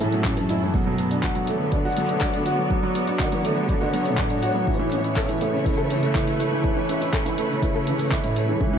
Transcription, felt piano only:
Already playing: F#3 A3 C#4 E4
0.00 E3
0.14 F#3
0.26 C#4
0.38 C#4
0.50 E4
0.63 E3
0.75 F#3
0.87 F#3
0.99 B3
1.11 D4
1.23 F#4
1.36 F#3
1.48 A3
1.61 B3
1.73 D4
1.85 F#4
1.97 F#3
2.10 A3
2.22 D4
2.34 D4
2.46 F#4
2.58 F#3
2.71 F#3
2.83 F#3
2.95 B3
3.08 D4
3.19 F#4
3.32 F#3
3.44 A3
3.57 B3
3.68 D4
3.81 F#4
3.93 F#3
4.06 A3
4.18 D4
4.30 D4
4.43 F#4
4.55 F#3
4.68 E3
4.79 E3
4.92 C#4
5.04 E4
5.17 A4
5.29 E3
5.41 A3
5.53 C#4
5.65 E4
5.78 A4
5.90 E3
6.03 A3
6.15 E4
6.27 E4
6.40 A3
6.52 E3
6.65 E3
6.77 E3
6.89 C#4
7.01 E4
7.13 A4
7.26 E3
7.38 A3
7.50 C#4
7.63 E4
7.75 A4
7.87 E3
8.00 A3
8.12 E4
8.24 E4
8.36 A3
8.49 E3
8.61 E3
8.73 E3

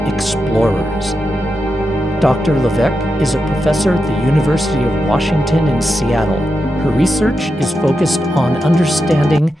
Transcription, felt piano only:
Already playing: D#3 G3 G#3
0.06 G3
0.19 G4
0.31 G3
0.44 D#3
0.68 G3
0.80 G#3
0.93 G3
1.06 D#3
1.17 G3
1.43 G#3
1.55 G3
1.67 G4
1.80 G3
1.93 D#3
2.17 G3
2.29 G#3
2.42 G3
2.54 D#3
2.67 G3
2.91 G#3
3.04 G3
3.17 G4
3.29 G3
3.41 D#3
3.66 G3
3.79 G#3
3.91 G3
4.03 D#3
4.15 G3
4.41 G#3
4.53 G3
4.65 G4
4.77 G3
4.90 D#3
5.14 G3
5.27 G#3
5.40 G3
5.52 D#3
5.64 G3
5.89 G#3
6.02 G3
6.14 G4
6.26 G3
6.38 D#3
6.64 C4
6.76 C4
6.88 D#3
7.00 D#3
7.13 C4
7.25 C4
7.37 D#3
7.62 F3
7.75 G#3
7.87 F3
8.00 D#3
8.12 F3
8.37 G#3
8.50 F3
8.62 F4
8.74 F3
8.87 D#3
9.12 F3
9.23 G#3

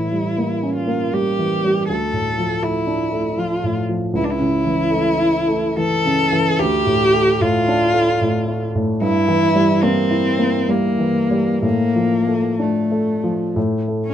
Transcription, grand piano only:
Already playing: A2 E3
0.12 G3
0.38 A#3
0.63 C#4
0.87 A#3
1.13 G3
1.39 E3
1.64 G3
1.90 D2
2.13 A2
2.38 F3
2.63 A3
2.87 D4
3.12 A3
3.37 F3
3.63 A2
3.89 F3
4.13 C#2
4.39 C#3
4.65 E3
4.90 A3
5.18 E4
5.48 A3
5.77 E3
6.06 C#3
6.32 E3
6.59 D2
6.86 A2
7.14 A3
7.41 A2
7.68 D4
7.94 A3
8.21 A2
8.48 A3
8.75 A2
9.01 G2
9.28 E3
9.55 G3
9.83 A#3
10.10 E4
10.39 A#3
10.69 G3
10.99 E3
11.31 G3
11.62 A2
11.95 F3
12.27 A3
12.59 D4
12.92 A3
13.24 F3
13.56 A2
13.88 A3

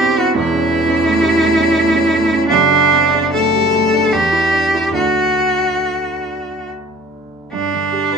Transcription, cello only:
Already playing: G4
0.20 F#4
0.37 E4
2.49 D4
3.34 A4
4.13 G4
4.95 F#4
7.53 D4

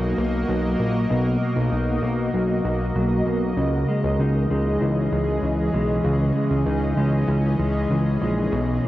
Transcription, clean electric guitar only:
Already playing: F#3 A#3 D#4
0.18 A#3
0.48 F#3
0.80 A#3
1.10 B2
1.41 A#3
1.71 D#4
2.03 A#3
2.34 F#3
2.65 A#3
2.96 F#3
3.27 A#3
3.58 C#3
3.88 G#3
4.20 D#4
4.50 G#3
4.81 E3
5.12 G#3
5.42 E3
5.74 G#3
6.05 C#3
6.35 G#3
6.67 D#4
6.97 G#3
7.28 E3
7.59 G#3
7.91 E3
8.22 G#3
8.52 B2
8.84 A#3

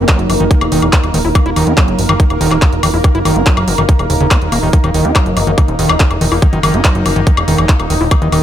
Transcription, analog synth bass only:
0.19 F#1
0.30 F#1
0.40 F#1
0.61 E1
0.72 E1
0.82 E1
1.04 D#1
1.14 D#1
1.25 D#1
1.46 D#1
1.56 D#1
1.67 D#2
1.88 F#1
1.99 F#1
2.09 F#1
2.30 D#1
2.41 D#1
2.51 D#1
2.73 E1
2.83 E1
2.94 E1
3.15 F#1
3.25 F#1
3.36 F#1
3.57 F#1
3.68 F#1
3.78 F#1
3.99 E1
4.10 D#1
4.20 D#1
4.42 D#1
4.52 D#1
4.63 D#1
4.84 D#1
4.94 D#1
5.05 D#2
5.26 F#1
5.37 F#1
5.47 F#1
5.68 D#1
5.79 D#1
5.89 D#1
6.11 E1
6.21 E1
6.32 E1
6.53 F#1
6.63 F#1
6.74 F#1
6.95 F#1
7.06 F#1
7.16 F#1
7.37 E1
7.48 E1
7.58 E1
7.80 D#1
7.90 D#1
8.01 D#1
8.22 D#1
8.32 D#1

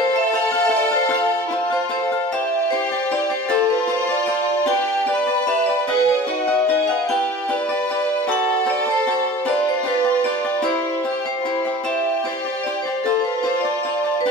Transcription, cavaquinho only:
Already playing: F4 A4 C5 F5
0.32 F4 A4 C5 F5
0.52 A4 C5 F5
0.69 F4 A4 C5 F5
0.91 A4 C5 F5
1.09 F4 A4 C5 F5
1.50 F4 A4 C5 F5
1.70 A4 C5 F5
1.89 F4 A4 C5 F5
2.12 A4 C5 F5
2.32 E4 G4 C5 D5
2.72 E4 G4 C5 D5
2.91 G4 C5 D5
3.11 E4 G4 C5 D5
3.30 G4 C5 D5
3.50 F4 A4 C5 D5
3.87 F4 A4 C5 D5
4.09 A4 C5 D5
4.27 F4 A4 C5 D5
4.66 D4 G4 B4 D5
5.06 D4 G4 B4 D5
5.27 G4 B4 D5
5.46 D4 G4 B4 D5
5.69 G4 B4 D5
5.87 D#4 B4 D#5 F#5
6.27 D#4 B4 D#5 F#5
6.47 B4 D#5 F#5
6.68 D#4 B4 D#5 F#5
6.89 B4 D#5 F#5
7.09 E4 G4 B4 D5
7.49 E4 G4 B4 D5
7.69 G4 B4 D5
7.89 E4 G4 B4 D5
8.27 F#4 A4 C5 D5
8.65 F#4 A4 C5 D5
8.85 A4 C5 D5
9.07 F#4 A4 C5 D5
9.45 D4 G4 B4 D5
9.83 D4 G4 B4 D5
10.04 G4 B4 D5
10.24 D4 G4 B4 D5
10.44 G4 B4 D5
10.62 E4 G4 C5 E5
11.03 E4 G4 C5 E5
11.25 G4 C5 E5
11.45 E4 G4 C5 E5
11.65 G4 C5 E5
11.84 E4 G4 C5 D5
12.24 E4 G4 C5 D5
12.45 G4 C5 D5
12.66 E4 G4 C5 D5
12.85 G4 C5 D5
13.05 F4 A4 C5 D5
13.44 F4 A4 C5 D5
13.64 A4 C5 D5
13.84 F4 A4 C5 D5
14.04 A4 C5 D5
14.25 D4 G4 B4 D5

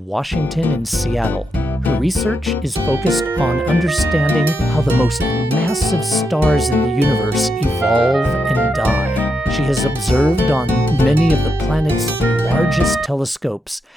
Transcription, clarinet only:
2.94 G4
3.07 A#4
3.25 A#4
3.38 C5
3.69 D5
3.88 D#5
7.82 F5
8.14 D#5
8.44 D#5
8.57 F5
8.74 D#5
8.87 D5
9.06 C5
9.18 D#5
12.22 A#4
12.48 D5 D#5
12.81 D#5

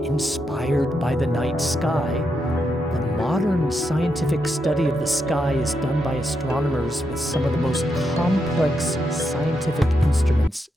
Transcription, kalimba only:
Already playing: G#4
0.72 B4
1.13 B4
1.34 D5
1.55 E5
1.95 D5
2.57 B4
3.20 F#4
4.03 A4
4.44 A4
4.64 C#5
4.85 D5
5.27 C#5
6.50 G#4
7.34 B4
7.75 B4
7.96 D5
8.16 E5
8.57 D5
9.20 B4

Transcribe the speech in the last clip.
inspired by the night sky, the modern scientific study of the sky is done by astronomers with some of the most complex scientific instruments